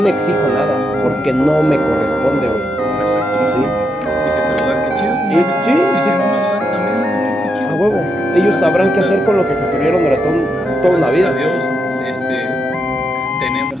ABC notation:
X:1
M:6/8
L:1/16
Q:3/8=45
K:Ablyd
V:1 name="Flute"
g8- g2 z2 | [K:Fm] a12- | a12 | g6 f6 |
f6 =e2 g2 a2 |]
V:2 name="Oboe"
f2 e2 f8 | [K:Fm] e2 f2 e2 c4 z2 | d6 f2 b2 a2 | g6 f2 =e2 =d2 |
c6 g2 c'4 |]
V:3 name="Clarinet"
A4 z2 E4 c2- | [K:Fm] c6 e4 g2 | f4 e2 d4 z2 | F4 G2 =A6 |
A6 z6 |]
V:4 name="French horn" clef=bass
E, G, A, C A, G, E, G, A, C A, G, | [K:Fm] C, E, A, C A, E, C, E, A, C A, E, | F, A, C D C A, F, A, C D C A, | D6 =B,6 |
C6 C4- C z |]
V:5 name="Bassoon" clef=bass
A,,6 E,,6 | [K:Fm] A,,6 E,,6 | D,6 A,,6 | G,,12 |
C,8- C,2 z2 |]